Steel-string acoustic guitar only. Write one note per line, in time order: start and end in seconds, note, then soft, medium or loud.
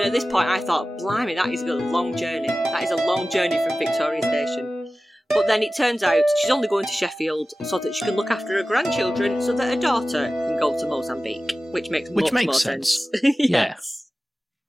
0.03 0.66 E2 medium
0.03 1.43 B3 medium
0.39 2.13 G#3 medium
1.09 1.71 E3 medium
1.44 2.13 B3 medium
1.79 2.09 G#4 medium
2.12 2.75 A2 medium
2.12 3.51 E4 medium
2.47 4.18 C#4 medium
3.16 3.79 E3 medium
3.52 4.18 E4 medium
3.87 4.19 A4 medium
4.21 4.79 E2 medium
4.21 4.80 B3 medium
7.60 8.34 F2 medium
7.60 8.79 D#4 medium
8.02 8.80 A3 medium
8.85 12.35 E2 medium
8.95 12.45 E3 medium
9.05 10.12 G#3 medium
9.15 10.18 B3 medium
9.25 10.13 G#4 medium
10.13 13.55 G#4 medium
10.18 13.61 B4 medium
10.24 13.67 E5 medium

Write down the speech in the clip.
At this point, I thought, "Blimey, that is a long journey. That is a long journey from Victoria Station." But then it turns out she's only going to Sheffield so that she can look after her grandchildren, so that her daughter can go to Mozambique, which makes Which makes more sense. sense. Yeah. yes.